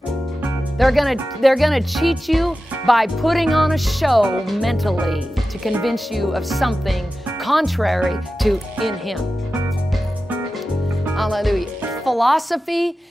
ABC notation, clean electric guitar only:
X:1
M:4/4
L:1/8
Q:"Swing 16ths" 1/4=79
K:Ebm
V:1 name="Clean electric guitar"
z [DGB] z [DGB] z [DGB] z [DGB] | z [CGB] z [CGB] z [EAB] z [EAB] | z [DGB] z [DGB] z [DGB] z [DGB] | z [CGB] z [CGB] z [EAB] z [EAB] |]